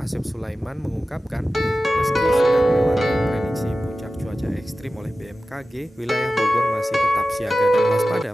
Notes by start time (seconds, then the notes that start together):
Already playing: A4
1.55 A4
1.85 C#5
2.15 B4
2.25 A3 B3
2.32 C#4 E4
2.39 F#4
2.45 A4
2.97 A2
3.01 A4
6.09 A4
6.37 C#5
6.94 C#5
7.50 B4
7.73 A2
7.78 A4
7.84 A4
7.91 A4
7.98 A4
8.06 A4
8.13 A4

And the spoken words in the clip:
Asep Sulaiman mengungkapkan, meski sudah melewati prediksi puncak cuaca ekstrim oleh BMKG, wilayah Bogor masih tetap siaga dan waspada